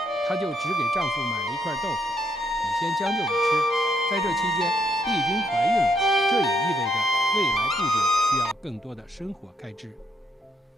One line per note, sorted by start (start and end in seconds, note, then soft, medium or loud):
0.08 0.53 D5 medium
0.54 0.99 D6 medium
1.01 1.46 C6 medium
1.48 2.16 A#5 medium
2.17 2.38 A5 medium
2.38 3.03 A#5 medium
3.06 3.27 G5 medium
3.27 3.68 A#4 medium
3.27 3.71 D6 loud
3.73 4.16 C6 medium
4.18 4.62 A#5 medium
4.61 5.06 A5 medium
5.06 5.50 G5 medium
5.50 5.95 F5 medium
5.98 6.40 G4 medium
5.98 6.42 G5 loud
6.43 6.88 A#5 medium
6.88 7.54 C6 loud
7.56 7.72 D6 medium
7.72 7.79 F6 medium
7.79 8.47 D#6 loud
8.48 8.51 A#5 medium